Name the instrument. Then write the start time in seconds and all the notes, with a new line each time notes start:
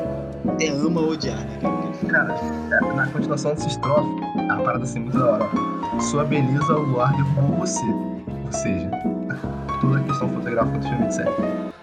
grand piano
Already playing: E4 B4 C#5 E5
0.04 C#2
0.44 E3 F#3 G#3 B3 D#4 F#4 C#5 F#5
0.49 D#5
0.82 E3 F#3 G#3 B3 D#4
1.23 C#2
1.62 E3 F#3 G#3 B3 D#4 C#5 F#5 G#5 C#6
2.02 E3 F#3 G#3 B3 D#4
2.28 A#4 D#5 F5 A#5
2.41 D#2
2.80 F3 G#3 C4 C#4 D#4 C5 F5 G#5 C6
3.18 F3 G#3 C4 C#4 D#4
3.57 A#1 A#2 G#5
3.83 C6
3.96 F3 G#3 C4 C#4 D#4 A#5
4.22 G#5
4.35 F3 G#3 C4 C#4 D#4 G5
4.59 C5
4.74 A#1
5.13 F3 G#3 C4 C#4 D#4 D#6
5.41 C6
5.52 F3 G#3 C4 C#4 D#4 C#6
5.83 A#5
5.92 A#1 A#2
5.99 C6
6.20 D#5
6.31 F3 G#3 C4 C#4 D#4
6.35 G#5
6.61 C#6
6.70 F3 G#3 C4 C#4 D#4
6.77 C6
7.00 G#5
7.10 F#2 A#5
7.37 C#5
7.48 F#3 G#3 B3 D#4 E4
7.53 E5
7.76 A#5
7.87 F#3 G#3 B3 D#4 E4
8.27 C#2
8.54 E5
8.65 F#3 G#3 B3 D#4 E4
8.93 F#5
9.04 F#3 G#3 B3 D#4 E4
9.43 C#2
9.69 C#6
9.83 F#3 G#3 B3 D#4 E4
10.09 D#6
10.22 F#3 G#3 B3 D#4 E4
10.61 C#2 C#3
10.85 G#5
10.99 F#3 G#3 B3 D#4 E4 E5
11.26 C#5
11.38 F#3 G#3 B3 D#4 E4
11.43 D#5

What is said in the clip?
até ama odiar, né, cara, o que ele. Cara, é, na continuação dessa estrofe, é uma parada assim muito da hora, ó. Sua beleza ao luar derrubou você. Ou seja, toda a questão fotográfica do filme, etc.